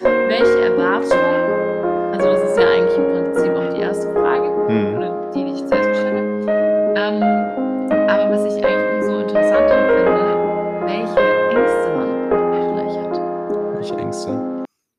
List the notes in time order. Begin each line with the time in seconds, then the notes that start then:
Already playing: D#2 A#3 C#4 F#4 C#5
0.05 A#3 C5
0.41 F#4 A#4
0.77 C#4
1.11 F2 C5
1.48 G#3
1.83 F4
2.20 G#3 C#5
2.57 F4 A#4
2.98 C#4
3.36 F2 A#4
3.78 G#3
4.16 F4 G#4
4.57 G#3
4.97 F4
5.35 C#4
5.72 G#2 C5
6.12 G#3
6.47 D#4 D#5
6.87 G#3
7.22 D#4 F5
7.57 C4
7.91 G#2 D#5
8.29 G#3
8.64 D#4 C5
9.02 G#3
9.35 D#4 D#5
9.54 C#5
9.71 C4 C5
9.89 A#4
10.06 F2 G#4
10.44 G#3
10.81 F4
11.17 G#3 C5
11.56 F4 A#4
11.95 C4
12.31 F2 G#4
12.71 G#3
13.11 F4
13.50 G#3
13.89 F4
14.29 C4